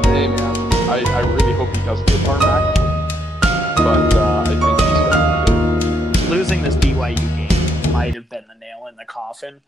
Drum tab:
RD |x-xxx-x-x-x-xxx-|x-x-x-x-x-x-x-x-|x-x-x-x-x-x-xxx-|
SD |----o-------o---|----o-------o---|----o-------o---|
FT |-------o-----oo-|-------o-----oo-|-------o------o-|
BD |o---o---o---o---|o---o---o---o---|o---o---o---o---|